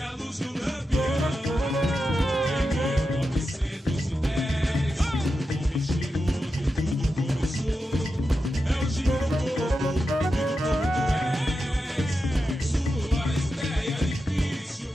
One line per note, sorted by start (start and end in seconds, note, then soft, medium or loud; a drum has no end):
0.41 snare medium
0.55 snare medium
0.67 snare medium
0.92 1.04 D#2 medium
0.92 1.09 C3 medium
0.92 1.02 C#3 medium
0.92 1.11 C5 medium
0.92 kick medium
0.92 closed hi-hat medium
0.92 low conga medium
0.92 shekere medium
0.96 1.11 C4 medium
1.06 1.28 D#2 medium
1.06 1.15 C3 medium
1.06 1.18 C#3 medium
1.06 1.20 C#4 medium
1.06 1.20 C#5 medium
1.06 snare soft
1.06 claves medium
1.18 1.35 C#3 medium
1.18 1.30 D#3 medium
1.18 1.32 D#4 medium
1.18 1.27 D#5 loud
1.18 snare medium
1.18 closed hi-hat medium
1.18 high conga medium
1.18 shekere soft
1.32 snare medium
1.43 1.62 A#2 medium
1.43 1.61 D#3 medium
1.43 1.61 A#3 medium
1.43 1.61 A#4 medium
1.43 closed hi-hat medium
1.43 claves medium
1.43 shekere medium
1.57 1.71 C#3 medium
1.57 1.70 C#4 medium
1.57 1.70 C#5 medium
1.57 kick medium
1.69 1.79 C#3 medium
1.69 1.99 C#3 medium
1.69 2.00 C#4 medium
1.69 1.99 C#5 medium
1.69 open hi-hat medium
1.69 shekere soft
1.81 1.93 D#2 medium
1.81 2.00 F3 medium
1.81 snare medium
1.81 closed hi-hat soft
1.81 high conga medium
1.93 closed hi-hat medium
1.93 claves medium
1.93 shekere medium
1.97 2.13 C3 medium
1.97 2.13 C4 medium
1.97 2.14 C5 medium
2.07 2.30 F#2 medium
2.07 2.22 A#2 medium
2.07 2.25 D#3 medium
2.07 2.27 A#3 medium
2.07 high conga medium
2.12 2.24 A#4 medium
2.19 2.50 C3 medium
2.19 kick medium
2.19 snare medium
2.19 closed hi-hat medium
2.19 high conga loud
2.19 shekere soft
2.23 2.50 C4 medium
2.23 2.51 C5 medium
2.34 snare medium
2.34 closed hi-hat medium
2.45 2.72 C#3 medium
2.45 closed hi-hat medium
2.45 high conga medium
2.45 claves medium
2.45 shekere medium
2.49 2.73 C#4 medium
2.49 2.73 C#5 medium
2.60 kick medium
2.60 snare medium
2.71 2.82 D#2 medium
2.71 3.19 C#3 medium
2.71 2.80 D#3 medium
2.71 3.20 C#4 medium
2.71 3.20 C#5 medium
2.71 closed hi-hat medium
2.71 high conga medium
2.71 low conga medium
2.71 claves medium
2.71 shekere soft
2.84 3.01 C#3 medium
2.84 closed hi-hat medium
2.97 3.08 D#3 medium
2.97 kick loud
2.97 closed hi-hat medium
2.97 low conga medium
2.97 shekere medium
3.09 3.31 C3 medium
3.09 3.26 C#3 medium
3.09 claves medium
3.22 snare medium
3.22 closed hi-hat medium
3.22 high conga medium
3.22 shekere soft
3.35 3.52 D#3 medium
3.35 kick medium
3.35 snare medium
3.35 closed hi-hat soft
3.48 closed hi-hat medium
3.48 claves medium
3.48 shekere medium
3.61 kick medium
3.72 open hi-hat medium
3.72 shekere soft
3.86 4.07 F#2 medium
3.86 4.03 D#3 medium
3.86 snare medium
3.86 high conga medium
3.86 low conga medium
3.98 closed hi-hat medium
3.98 claves medium
3.98 shekere medium
4.12 4.21 D#2 loud
4.23 4.35 A#1 medium
4.23 kick medium
4.23 snare medium
4.23 closed hi-hat soft
4.23 high conga loud
4.23 shekere soft
4.37 4.53 C3 medium
4.37 snare medium
4.37 closed hi-hat medium
4.49 4.91 D#2 medium
4.49 closed hi-hat medium
4.49 high conga medium
4.49 claves medium
4.49 shekere medium
4.63 kick medium
4.63 snare medium
4.74 4.91 C#3 medium
4.74 snare soft
4.74 closed hi-hat medium
4.74 high conga medium
4.74 low conga medium
4.74 claves medium
4.74 shekere soft
4.89 snare soft
4.89 closed hi-hat medium
5.00 5.11 D#2 loud
5.00 muted clean electric guitar stroke medium
5.00 kick medium
5.00 closed hi-hat medium
5.00 low conga medium
5.00 shekere medium
5.13 5.34 D#2 medium
5.13 5.21 C3 medium
5.13 snare soft
5.13 high conga medium
5.13 claves medium
5.25 5.41 C#3 medium
5.25 snare medium
5.25 closed hi-hat medium
5.25 high conga medium
5.25 shekere soft
5.40 snare medium
5.50 5.66 D#3 medium
5.50 snare soft
5.50 closed hi-hat medium
5.50 high conga medium
5.50 claves medium
5.50 shekere medium
5.65 kick medium
5.65 snare soft
5.75 5.84 C#3 medium
5.75 open hi-hat medium
5.75 shekere soft
5.89 5.99 D#2 medium
5.89 6.05 F3 medium
5.89 snare medium
5.89 closed hi-hat medium
5.89 high conga medium
6.01 closed hi-hat medium
6.01 claves medium
6.01 shekere medium
6.15 6.36 F#2 medium
6.15 6.31 D#3 medium
6.28 kick medium
6.28 snare medium
6.28 closed hi-hat medium
6.28 high conga medium
6.28 shekere soft
6.42 snare medium
6.42 closed hi-hat medium
6.53 closed hi-hat medium
6.53 high conga medium
6.53 claves medium
6.53 shekere medium
6.67 kick medium
6.67 snare medium
6.77 6.89 D#2 medium
6.77 6.86 D#3 medium
6.77 closed hi-hat medium
6.77 low conga medium
6.77 claves medium
6.77 shekere soft
6.92 7.08 C#3 medium
6.92 closed hi-hat medium
7.03 7.15 D#3 loud
7.03 kick medium
7.03 closed hi-hat medium
7.03 low conga medium
7.03 shekere medium
7.16 7.37 C3 medium
7.16 7.34 C#3 medium
7.16 claves medium
7.28 snare medium
7.28 closed hi-hat medium
7.28 high conga medium
7.28 shekere soft
7.43 7.59 D#3 medium
7.43 kick medium
7.43 snare medium
7.43 closed hi-hat medium
7.54 closed hi-hat medium
7.54 high conga medium
7.54 claves medium
7.54 shekere medium
7.68 kick medium
7.68 snare soft
7.80 open hi-hat medium
7.80 shekere soft
7.92 8.14 F#2 medium
7.92 8.09 D#3 medium
7.92 snare medium
7.92 high conga medium
7.92 low conga medium
8.04 closed hi-hat medium
8.04 claves medium
8.04 shekere medium
8.18 8.28 D#2 medium
8.18 8.35 C#3 medium
8.18 high conga medium
8.30 8.41 A#1 medium
8.30 kick medium
8.30 snare medium
8.30 closed hi-hat medium
8.30 high conga loud
8.30 shekere soft
8.45 8.61 C3 medium
8.45 snare medium
8.45 closed hi-hat medium
8.54 8.97 D#2 medium
8.54 closed hi-hat medium
8.54 high conga medium
8.54 claves medium
8.54 shekere medium
8.69 kick medium
8.69 snare medium
8.80 8.98 C#3 medium
8.80 closed hi-hat medium
8.80 high conga medium
8.80 low conga medium
8.80 claves medium
8.80 shekere soft
8.95 closed hi-hat soft
9.05 9.17 D#2 loud
9.05 9.17 C3 medium
9.05 9.16 C#3 medium
9.05 9.20 C4 medium
9.05 9.19 C5 medium
9.05 kick medium
9.05 closed hi-hat medium
9.05 low conga medium
9.05 shekere medium
9.18 9.41 D#2 medium
9.18 9.24 C#3 medium
9.18 9.25 C#5 medium
9.18 muted clean electric guitar stroke medium
9.18 claves medium
9.22 9.27 C#4 medium
9.29 9.48 C#3 medium
9.29 9.41 D#3 medium
9.29 9.37 D#5 medium
9.29 snare medium
9.29 closed hi-hat soft
9.29 high conga medium
9.29 shekere soft
9.36 9.46 D#4 medium
9.46 snare medium
9.53 9.67 A#2 medium
9.53 9.73 D#3 medium
9.53 closed hi-hat medium
9.53 claves medium
9.58 9.70 A#3 medium
9.58 9.70 A#4 medium
9.58 shekere medium
9.70 9.75 C#3 medium
9.70 9.77 C#4 medium
9.70 9.76 C#5 medium
9.70 kick medium
9.79 9.91 C#3 medium
9.79 open hi-hat medium
9.83 9.89 C#5 medium
9.83 shekere soft
9.87 9.97 C#4 medium
9.95 10.05 D#2 medium
9.95 10.12 F3 medium
9.95 snare medium
9.95 closed hi-hat soft
9.95 high conga medium
10.07 10.19 D#3 medium
10.07 10.22 D#4 medium
10.07 10.21 D#5 medium
10.07 closed hi-hat medium
10.07 claves medium
10.07 shekere medium
10.20 10.42 F#2 medium
10.20 10.37 D#3 medium
10.20 10.25 F#3 medium
10.20 10.28 F#5 loud
10.20 high conga medium
10.25 10.29 F#4 medium
10.31 10.55 C#3 medium
10.31 kick medium
10.31 snare medium
10.31 closed hi-hat medium
10.31 high conga medium
10.31 shekere soft
10.35 10.58 C#4 medium
10.35 10.58 C#5 medium
10.47 snare medium
10.47 closed hi-hat medium
10.56 10.87 D#3 medium
10.56 10.86 D#5 medium
10.56 closed hi-hat medium
10.56 high conga medium
10.56 claves medium
10.56 shekere medium
10.61 10.88 D#4 medium
10.72 kick medium
10.72 snare medium
10.82 10.95 D#2 loud
10.82 10.93 D#3 medium
10.82 11.35 F#3 medium
10.82 11.35 F#5 medium
10.82 closed hi-hat medium
10.82 low conga medium
10.82 claves medium
10.82 shekere soft
10.87 11.36 F#4 medium
10.97 11.13 C#3 medium
10.97 snare soft
10.97 closed hi-hat medium
11.08 11.20 D#3 medium
11.08 kick medium
11.08 closed hi-hat medium
11.08 low conga medium
11.08 shekere medium
11.21 11.43 C3 medium
11.21 muted clean electric guitar stroke medium
11.21 high conga medium
11.21 claves medium
11.34 snare medium
11.34 closed hi-hat medium
11.34 high conga medium
11.34 shekere soft
11.47 11.64 D#3 medium
11.47 kick medium
11.47 snare medium
11.47 closed hi-hat soft
11.58 snare soft
11.58 closed hi-hat medium
11.58 high conga medium
11.58 claves medium
11.58 shekere medium
11.73 kick medium
11.85 open hi-hat medium
11.85 shekere soft
11.98 12.20 F#2 medium
11.98 12.15 D#3 medium
11.98 snare medium
11.98 high conga medium
12.09 closed hi-hat medium
12.09 claves medium
12.09 shekere medium
12.24 12.34 D#2 medium
12.24 12.40 C#3 medium
12.35 12.47 A#1 medium
12.35 kick medium
12.35 snare medium
12.35 closed hi-hat medium
12.35 high conga medium
12.35 shekere soft
12.48 12.66 C3 medium
12.48 snare medium
12.48 closed hi-hat medium
12.60 13.03 D#2 medium
12.60 closed hi-hat medium
12.60 high conga medium
12.60 claves medium
12.60 shekere medium
12.74 kick medium
12.74 snare medium
12.86 13.03 C#3 medium
12.86 closed hi-hat medium
12.86 high conga medium
12.86 low conga medium
12.86 claves medium
12.86 shekere soft
12.99 snare soft
12.99 closed hi-hat soft
13.11 13.23 D#2 loud
13.11 13.21 C#3 medium
13.11 kick loud
13.11 closed hi-hat medium
13.11 low conga medium
13.11 shekere loud
13.25 13.46 D#2 medium
13.25 13.33 C3 medium
13.25 snare soft
13.25 high conga medium
13.25 claves medium
13.36 13.53 C#3 medium
13.36 snare medium
13.36 closed hi-hat soft
13.36 high conga medium
13.36 shekere soft
13.51 snare medium
13.62 13.79 D#3 medium
13.62 snare soft
13.62 closed hi-hat medium
13.62 claves medium
13.62 shekere medium
13.76 kick medium
13.76 snare soft
13.87 13.97 C#3 medium
13.87 open hi-hat medium
13.87 shekere soft
14.01 14.11 D#2 loud
14.01 14.18 F3 medium
14.01 snare medium
14.01 closed hi-hat medium
14.01 high conga medium
14.01 low conga medium
14.11 closed hi-hat medium
14.11 claves medium
14.11 shekere loud
14.27 14.48 F#2 medium
14.27 muted clean electric guitar stroke medium
14.38 kick medium
14.38 snare medium
14.38 closed hi-hat soft
14.38 high conga medium
14.38 shekere soft
14.52 snare medium
14.52 closed hi-hat soft